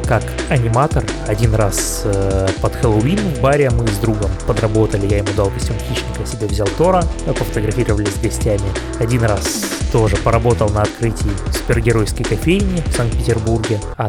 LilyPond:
<<
  \new Staff \with { instrumentName = "Ambient pad" } { \time 4/4 \key e \minor \tempo 4 = 172 << { g''1~ | g''1~ | g''1 | a''1~ |
a''1~ | a''1~ | a''1 | g''1~ |
g''1 | a''1 | } \\ { <e' b' e''>1~ | <e' b' e''>1~ | <e' b' e''>1~ | <e' b' e''>1~ |
<e' b' e''>1~ | <e' b' e''>1~ | <e' b' e''>1 | <e' b' fis''>1~ |
<e' b' fis''>1~ | <e' b' fis''>1 | } >> }
  \new Staff \with { instrumentName = "Detuned saw bass" } { \clef bass \time 4/4 \key e \minor b,,2 r4 g,,4 | e,,4. fis,,4 r4 b,,8~ | b,,2 r8 g,,4. | e,,4. fis,,4 r4 b,,8~ |
b,,2 r4 g,,4 | e,,4. fis,,4 r4 b,,8~ | b,,2 d,4 r4 | e,,4. b,,8 e,4 r8 e,,8~ |
e,,2 e,,2 | e,,4. b,,8 e,4 r8 e,,8 | }
  \new DrumStaff \with { instrumentName = "Drums" } \drummode { \time 4/4 <hh bd cymr>16 <ss sn>16 <hh cymr>16 sn16 <hh cymr sn>8 <hh cymr>8 <hh cymr ss>16 <hh sn>16 <hh bd cymr>16 hh16 <hh cymr sn>8 <hh cymr ss>16 sn16 | <hh bd cymr>16 sn16 <hh cymr>16 sn16 <hh cymr sn>8 <hh cymr>16 sn16 <hh cymr ss>16 <hh sn>16 <hh hho bd>16 <hh cymr>16 <hh cymr sn>16 bd16 <hh cymr>8 | <hh bd cymr>16 <ss sn>16 <hh cymr>16 sn16 <hh cymr sn>8 <hh cymr>8 <hh cymr ss>16 <hh sn>16 <hh bd cymr>16 hh16 <hh cymr sn>8 <hh cymr ss>16 sn16 | <hh bd cymr>16 sn16 <hh cymr>16 sn16 <hh cymr sn>8 <hh cymr>16 sn16 <hh cymr ss>16 <hh sn>16 <hh hho bd>16 <hh cymr>16 <hh cymr sn>16 bd16 <hh cymr>8 |
<hh bd cymr>16 <ss sn>16 <hh cymr>16 sn16 <hh cymr sn>8 <hh cymr>8 <hh cymr ss>16 <hh sn>16 <hh bd cymr>16 hh16 <hh cymr sn>8 <hh cymr ss>16 sn16 | <hh bd cymr>16 sn16 <hh cymr>16 sn16 <hh cymr sn>8 hh8 <hh cymr ss>16 <hh sn>16 <hh hho bd>16 <hh cymr>16 <hh cymr sn>16 bd16 <hh cymr>8 | <hh bd cymr>16 <ss sn>16 <hh cymr>16 sn16 <hh cymr sn>8 <hh cymr>16 hh16 <hh cymr ss>16 <hh sn>16 <hh cymr sn>16 <hh cymr ss sn>16 <hh cymr sn>16 <cymr sn tommh>16 <hh cymr ss sn>16 <cymr sn>16 | <cymc hh bd cymr>16 sn16 <hh cymr>16 <bd sn>16 <hh cymr sn>8 <hh bd cymr>16 sn16 <hh cymr ss>16 <hh sn>16 <hh hho bd>16 <hh cymr>16 <hh cymr sn>8 <hh cymr>8 |
<hh bd cymr>16 <ss sn>16 <hh cymr>16 <bd sn>16 <hh cymr sn>8 <hh bd cymr>8 <hh cymr ss>16 <hh sn>16 <hh bd cymr>16 hh16 <hh cymr sn>8 <hh bd cymr ss>16 sn16 | <hh bd cymr>16 sn16 <hh cymr>16 <bd sn>16 <hh cymr sn>8 <hh bd cymr>16 sn16 <hh cymr ss>16 <hh sn>16 <hh hho bd>16 <hh cymr>16 <hh cymr sn>8 <hh cymr>8 | }
>>